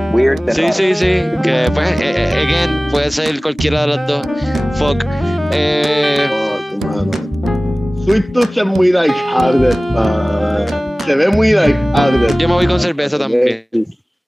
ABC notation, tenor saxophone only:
X:1
M:4/4
L:1/16
Q:"Swing 16ths" 1/4=93
K:Eb
V:1 name="Tenor saxophone"
G, E, F,2 G, A, B,2 C D2 E F2 G2- | G2 z6 C2 D C3 B, _D | F E F2 =A G G4 z6 | z8 A2 F4 D2 |
C B, D4 z2 D2 G2 F4 |]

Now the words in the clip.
Weird de Sí, raro. sí, sí. Que pues, eh, eh, again, puede ser cualquiera de las dos. Fuck. Eh, Fuck, mano. Sweet Tooth es muy lighthearted. pa- Se ve muy lighthearted. Yo me voy con pa- cerveza también.